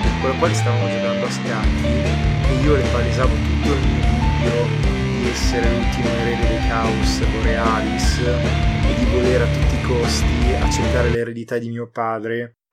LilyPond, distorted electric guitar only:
\new Staff \with { instrumentName = "Distorted electric guitar" } { \clef bass \time 4/4 \key c \lydian \tempo 4 = 150 <e b e'>4 <a e' a'>4 <g d' g'>4 <c g c'>4 | <d, a, d>4 <d, a, d>8 <a, d>8 <d, a, d>8 <a, d>8 <d, a, d>4 | <d, a, d>4 <d, a, d>8 <a, d>8 <d, a, d>8 <a, d>8 <d, a, d>4 | <c g c'>4 <c g c'>8 <g c'>8 <c g c'>8 <g c'>8 <c g c'>4 |
<c g c'>4 <c g c'>8 <g c'>8 <c g c'>8 <g c'>8 <c g c'>4 | <d, a, d>4 <d, a, d>8 <a, d>8 <d, a, d>8 <a, d>8 <d, a, d>4 | <d, a, d>4 <d, a, d>8 <a, d>8 <d, a, d>8 <a, d>8 <d, a, d>4 | }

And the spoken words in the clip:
con la quale stavamo giocando a scacchi, e io le palesavo tutto il mio dubbio di essere l'ultimo erede dei Caos Borealis e di voler a tutti i costi accettare l'eredità di mio padre